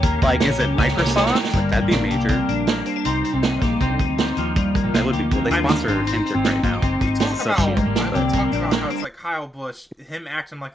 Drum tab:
HH |x-x-x-x---------|x-x-x-x-x-x-x-x-|x-x-x-x-x-x-x-x-|x-x-x-x-x-x-x-x-|
SD |----o---oooooooo|----o-------o---|----o-o-----o---|----o-------o---|
BD |o-o-----o-------|o-o-----o-------|------o-o-o-----|o-o-----o-------|

HH |x-x-x-x-x-x-x-x-|x-x-x-x-x-x-x-x-|
SD |----o-------o---|----o-------o---|
BD |------o-o-o-----|o-o-----o-------|